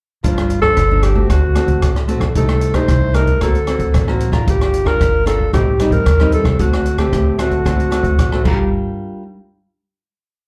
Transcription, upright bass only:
0, 0, Header, 1, 2, 480
1, 0, Start_track
1, 0, Key_signature, -2, "minor"
1, 0, Tempo, 530035
1, 217, Time_signature, 4, 2, 24, 8
1, 9484, End_track
2, 0, Start_track
2, 0, Title_t, "Upright bass"
2, 0, Program_c, 0, 32
2, 221, Note_on_c, 0, 31, 84
2, 627, Note_off_c, 0, 31, 0
2, 700, Note_on_c, 0, 31, 79
2, 1106, Note_off_c, 0, 31, 0
2, 1178, Note_on_c, 0, 38, 86
2, 1380, Note_off_c, 0, 38, 0
2, 1514, Note_on_c, 0, 38, 79
2, 1624, Note_off_c, 0, 38, 0
2, 1653, Note_on_c, 0, 33, 86
2, 1959, Note_off_c, 0, 33, 0
2, 1994, Note_on_c, 0, 33, 84
2, 2104, Note_off_c, 0, 33, 0
2, 2134, Note_on_c, 0, 36, 88
2, 2541, Note_off_c, 0, 36, 0
2, 2613, Note_on_c, 0, 36, 85
2, 3020, Note_off_c, 0, 36, 0
2, 3092, Note_on_c, 0, 38, 81
2, 3296, Note_off_c, 0, 38, 0
2, 3430, Note_on_c, 0, 38, 77
2, 3541, Note_off_c, 0, 38, 0
2, 3572, Note_on_c, 0, 33, 84
2, 3877, Note_off_c, 0, 33, 0
2, 3911, Note_on_c, 0, 33, 84
2, 4021, Note_off_c, 0, 33, 0
2, 4052, Note_on_c, 0, 31, 87
2, 4459, Note_off_c, 0, 31, 0
2, 4534, Note_on_c, 0, 31, 81
2, 4940, Note_off_c, 0, 31, 0
2, 5012, Note_on_c, 0, 33, 86
2, 5215, Note_off_c, 0, 33, 0
2, 5351, Note_on_c, 0, 33, 75
2, 5461, Note_off_c, 0, 33, 0
2, 5489, Note_on_c, 0, 39, 82
2, 5796, Note_off_c, 0, 39, 0
2, 5832, Note_on_c, 0, 36, 78
2, 5942, Note_off_c, 0, 36, 0
2, 5973, Note_on_c, 0, 38, 88
2, 6380, Note_off_c, 0, 38, 0
2, 6455, Note_on_c, 0, 38, 84
2, 6862, Note_off_c, 0, 38, 0
2, 6934, Note_on_c, 0, 38, 89
2, 7137, Note_off_c, 0, 38, 0
2, 7273, Note_on_c, 0, 38, 81
2, 7383, Note_off_c, 0, 38, 0
2, 7414, Note_on_c, 0, 33, 88
2, 7618, Note_off_c, 0, 33, 0
2, 7655, Note_on_c, 0, 31, 84
2, 7878, Note_off_c, 0, 31, 0
2, 9484, End_track
0, 0, End_of_file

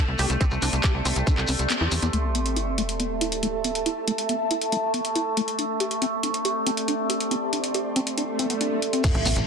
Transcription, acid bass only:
0, 0, Header, 1, 2, 480
1, 0, Start_track
1, 0, Key_signature, 0, "minor"
1, 0, Tempo, 431655
1, 451, Time_signature, 4, 2, 24, 8
1, 10530, End_track
2, 0, Start_track
2, 0, Title_t, "Acid bass"
2, 0, Program_c, 0, 38
2, 212, Note_on_c, 0, 67, 105
2, 324, Note_off_c, 0, 67, 0
2, 452, Note_on_c, 0, 60, 109
2, 497, Note_off_c, 0, 60, 0
2, 692, Note_on_c, 0, 62, 75
2, 767, Note_off_c, 0, 62, 0
2, 932, Note_on_c, 0, 67, 107
2, 1044, Note_off_c, 0, 67, 0
2, 1172, Note_on_c, 0, 60, 105
2, 1217, Note_off_c, 0, 60, 0
2, 1412, Note_on_c, 0, 62, 87
2, 1487, Note_off_c, 0, 62, 0
2, 1652, Note_on_c, 0, 60, 104
2, 1697, Note_off_c, 0, 60, 0
2, 1891, Note_on_c, 0, 59, 85
2, 1967, Note_off_c, 0, 59, 0
2, 2012, Note_on_c, 0, 64, 106
2, 2057, Note_off_c, 0, 64, 0
2, 2132, Note_on_c, 0, 60, 108
2, 2177, Note_off_c, 0, 60, 0
2, 2251, Note_on_c, 0, 59, 96
2, 2327, Note_off_c, 0, 59, 0
2, 2372, Note_on_c, 0, 57, 100
2, 2417, Note_off_c, 0, 57, 0
2, 2612, Note_on_c, 0, 59, 76
2, 2687, Note_off_c, 0, 59, 0
2, 2852, Note_on_c, 0, 64, 101
2, 2964, Note_off_c, 0, 64, 0
2, 3092, Note_on_c, 0, 57, 100
2, 3137, Note_off_c, 0, 57, 0
2, 3332, Note_on_c, 0, 59, 81
2, 3407, Note_off_c, 0, 59, 0
2, 3572, Note_on_c, 0, 64, 99
2, 3684, Note_off_c, 0, 64, 0
2, 3812, Note_on_c, 0, 57, 102
2, 3857, Note_off_c, 0, 57, 0
2, 4052, Note_on_c, 0, 59, 79
2, 4127, Note_off_c, 0, 59, 0
2, 4292, Note_on_c, 0, 64, 104
2, 4404, Note_off_c, 0, 64, 0
2, 4532, Note_on_c, 0, 57, 102
2, 4577, Note_off_c, 0, 57, 0
2, 4772, Note_on_c, 0, 59, 82
2, 4847, Note_off_c, 0, 59, 0
2, 5012, Note_on_c, 0, 64, 101
2, 5124, Note_off_c, 0, 64, 0
2, 5252, Note_on_c, 0, 57, 100
2, 5297, Note_off_c, 0, 57, 0
2, 5492, Note_on_c, 0, 59, 79
2, 5567, Note_off_c, 0, 59, 0
2, 5732, Note_on_c, 0, 64, 100
2, 5844, Note_off_c, 0, 64, 0
2, 5972, Note_on_c, 0, 57, 104
2, 6017, Note_off_c, 0, 57, 0
2, 6212, Note_on_c, 0, 62, 81
2, 6287, Note_off_c, 0, 62, 0
2, 6452, Note_on_c, 0, 67, 101
2, 6564, Note_off_c, 0, 67, 0
2, 6692, Note_on_c, 0, 60, 105
2, 6737, Note_off_c, 0, 60, 0
2, 6932, Note_on_c, 0, 62, 79
2, 7007, Note_off_c, 0, 62, 0
2, 7172, Note_on_c, 0, 67, 99
2, 7284, Note_off_c, 0, 67, 0
2, 7412, Note_on_c, 0, 60, 104
2, 7457, Note_off_c, 0, 60, 0
2, 7652, Note_on_c, 0, 62, 85
2, 7727, Note_off_c, 0, 62, 0
2, 7892, Note_on_c, 0, 67, 107
2, 8004, Note_off_c, 0, 67, 0
2, 8131, Note_on_c, 0, 60, 102
2, 8177, Note_off_c, 0, 60, 0
2, 8372, Note_on_c, 0, 62, 75
2, 8447, Note_off_c, 0, 62, 0
2, 8612, Note_on_c, 0, 67, 101
2, 8724, Note_off_c, 0, 67, 0
2, 8852, Note_on_c, 0, 60, 106
2, 8897, Note_off_c, 0, 60, 0
2, 9091, Note_on_c, 0, 62, 79
2, 9167, Note_off_c, 0, 62, 0
2, 9332, Note_on_c, 0, 60, 106
2, 9407, Note_off_c, 0, 60, 0
2, 9451, Note_on_c, 0, 59, 77
2, 9497, Note_off_c, 0, 59, 0
2, 9571, Note_on_c, 0, 62, 84
2, 9811, Note_on_c, 0, 60, 106
2, 9828, Note_off_c, 0, 62, 0
2, 9857, Note_off_c, 0, 60, 0
2, 9931, Note_on_c, 0, 60, 76
2, 10044, Note_off_c, 0, 60, 0
2, 10051, Note_on_c, 0, 57, 103
2, 10097, Note_off_c, 0, 57, 0
2, 10291, Note_on_c, 0, 59, 77
2, 10367, Note_off_c, 0, 59, 0
2, 10530, End_track
0, 0, End_of_file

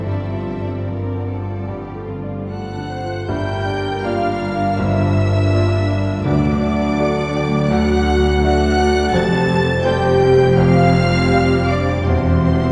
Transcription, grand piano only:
0, 0, Header, 1, 2, 480
1, 0, Start_track
1, 0, Tempo, 815217
1, 37, Time_signature, 4, 2, 24, 8
1, 1476, Tempo, 770218
1, 2436, Tempo, 733496
1, 4836, Tempo, 715990
1, 6756, Tempo, 748130
1, 8125, End_track
2, 0, Start_track
2, 0, Title_t, "Grand piano"
2, 0, Program_c, 0, 0
2, 0, Control_c, 0, 64, 127
2, 39, Note_on_c, 0, 43, 41
2, 50, Control_c, 0, 64, 0
2, 137, Control_c, 0, 64, 127
2, 199, Note_on_c, 0, 65, 33
2, 360, Note_on_c, 0, 74, 32
2, 454, Note_off_c, 0, 65, 0
2, 519, Note_on_c, 0, 53, 32
2, 614, Note_off_c, 0, 74, 0
2, 678, Note_on_c, 0, 50, 29
2, 772, Note_off_c, 0, 53, 0
2, 839, Note_on_c, 0, 65, 31
2, 930, Note_off_c, 0, 50, 0
2, 969, Note_off_c, 0, 43, 0
2, 990, Note_on_c, 0, 43, 35
2, 1090, Note_off_c, 0, 65, 0
2, 1151, Note_on_c, 0, 57, 32
2, 1315, Note_on_c, 0, 74, 28
2, 1413, Note_off_c, 0, 57, 0
2, 1485, Note_on_c, 0, 57, 26
2, 1577, Note_off_c, 0, 74, 0
2, 1640, Note_on_c, 0, 50, 27
2, 1747, Note_off_c, 0, 57, 0
2, 1805, Note_on_c, 0, 65, 31
2, 1902, Note_off_c, 0, 50, 0
2, 1942, Note_off_c, 0, 43, 0
2, 1960, Note_on_c, 0, 43, 59
2, 1963, Note_on_c, 0, 31, 48
2, 1966, Note_off_c, 0, 65, 0
2, 1980, Control_c, 0, 64, 0
2, 2087, Control_c, 0, 64, 127
2, 2430, Note_on_c, 0, 58, 47
2, 2435, Note_on_c, 0, 65, 48
2, 2436, Note_on_c, 0, 74, 53
2, 2893, Note_off_c, 0, 43, 0
2, 2894, Note_off_c, 0, 58, 0
2, 2895, Note_off_c, 0, 31, 0
2, 2896, Note_off_c, 0, 65, 0
2, 2897, Note_off_c, 0, 74, 0
2, 2923, Note_on_c, 0, 43, 51
2, 2927, Note_on_c, 0, 31, 56
2, 3409, Note_on_c, 0, 58, 44
2, 3409, Note_on_c, 0, 65, 45
2, 3411, Note_on_c, 0, 74, 45
2, 3854, Note_off_c, 0, 43, 0
2, 3855, Note_off_c, 0, 31, 0
2, 3857, Note_off_c, 0, 58, 0
2, 3857, Note_off_c, 0, 65, 0
2, 3857, Note_off_c, 0, 74, 0
2, 3881, Note_on_c, 0, 38, 59
2, 3881, Note_on_c, 0, 50, 50
2, 3891, Control_c, 0, 64, 0
2, 4011, Control_c, 0, 64, 127
2, 4364, Note_on_c, 0, 57, 52
2, 4366, Note_on_c, 0, 54, 50
2, 4368, Note_on_c, 0, 74, 57
2, 4812, Note_off_c, 0, 38, 0
2, 4812, Note_off_c, 0, 50, 0
2, 4813, Note_off_c, 0, 57, 0
2, 4814, Note_off_c, 0, 54, 0
2, 4815, Note_off_c, 0, 74, 0
2, 4833, Note_on_c, 0, 38, 68
2, 4833, Note_on_c, 0, 50, 68
2, 5323, Note_on_c, 0, 57, 52
2, 5327, Note_on_c, 0, 66, 55
2, 5328, Note_on_c, 0, 74, 54
2, 5763, Note_off_c, 0, 38, 0
2, 5763, Note_off_c, 0, 50, 0
2, 5766, Note_off_c, 0, 57, 0
2, 5769, Note_off_c, 0, 66, 0
2, 5769, Note_off_c, 0, 74, 0
2, 5789, Note_on_c, 0, 41, 71
2, 5790, Note_on_c, 0, 29, 61
2, 5803, Control_c, 0, 64, 0
2, 5908, Control_c, 0, 64, 127
2, 6267, Note_on_c, 0, 55, 62
2, 6269, Note_on_c, 0, 67, 65
2, 6270, Note_on_c, 0, 72, 65
2, 6728, Note_off_c, 0, 41, 0
2, 6729, Note_off_c, 0, 29, 0
2, 6729, Note_off_c, 0, 55, 0
2, 6730, Note_off_c, 0, 67, 0
2, 6731, Note_off_c, 0, 72, 0
2, 6753, Note_on_c, 0, 29, 78
2, 6755, Note_on_c, 0, 41, 71
2, 7228, Note_on_c, 0, 55, 50
2, 7233, Note_on_c, 0, 67, 48
2, 7235, Note_on_c, 0, 72, 52
2, 7686, Note_off_c, 0, 29, 0
2, 7687, Note_off_c, 0, 41, 0
2, 7687, Note_off_c, 0, 55, 0
2, 7689, Note_off_c, 0, 67, 0
2, 7690, Note_off_c, 0, 72, 0
2, 7712, Note_on_c, 0, 40, 68
2, 7715, Note_on_c, 0, 28, 55
2, 7725, Control_c, 0, 64, 0
2, 7814, Control_c, 0, 64, 127
2, 8125, Note_off_c, 0, 28, 0
2, 8125, Note_off_c, 0, 40, 0
2, 8125, End_track
0, 0, End_of_file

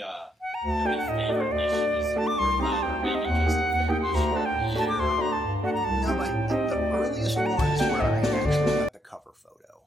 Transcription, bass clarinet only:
0, 0, Header, 1, 2, 480
1, 0, Start_track
1, 0, Tempo, 434153
1, 700, Time_signature, 2, 2, 24, 8
1, 9823, End_track
2, 0, Start_track
2, 0, Title_t, "Bass clarinet"
2, 0, Program_c, 0, 71
2, 706, Note_on_c, 0, 38, 101
2, 992, Note_off_c, 0, 38, 0
2, 1180, Note_on_c, 0, 45, 65
2, 1468, Note_off_c, 0, 45, 0
2, 1661, Note_on_c, 0, 38, 81
2, 1949, Note_off_c, 0, 38, 0
2, 2150, Note_on_c, 0, 38, 77
2, 2435, Note_off_c, 0, 38, 0
2, 2628, Note_on_c, 0, 36, 92
2, 2913, Note_off_c, 0, 36, 0
2, 3107, Note_on_c, 0, 38, 72
2, 3393, Note_off_c, 0, 38, 0
2, 3593, Note_on_c, 0, 39, 92
2, 3877, Note_off_c, 0, 39, 0
2, 4071, Note_on_c, 0, 39, 71
2, 4355, Note_off_c, 0, 39, 0
2, 4555, Note_on_c, 0, 38, 103
2, 4838, Note_off_c, 0, 38, 0
2, 5030, Note_on_c, 0, 45, 69
2, 5315, Note_off_c, 0, 45, 0
2, 5513, Note_on_c, 0, 38, 92
2, 5797, Note_off_c, 0, 38, 0
2, 5983, Note_on_c, 0, 43, 65
2, 6270, Note_off_c, 0, 43, 0
2, 6465, Note_on_c, 0, 36, 91
2, 6752, Note_off_c, 0, 36, 0
2, 6954, Note_on_c, 0, 45, 72
2, 7238, Note_off_c, 0, 45, 0
2, 7433, Note_on_c, 0, 38, 91
2, 7717, Note_off_c, 0, 38, 0
2, 7903, Note_on_c, 0, 45, 81
2, 8190, Note_off_c, 0, 45, 0
2, 8392, Note_on_c, 0, 50, 94
2, 8676, Note_off_c, 0, 50, 0
2, 8867, Note_on_c, 0, 45, 82
2, 9152, Note_off_c, 0, 45, 0
2, 9343, Note_on_c, 0, 50, 101
2, 9629, Note_off_c, 0, 50, 0
2, 9823, End_track
0, 0, End_of_file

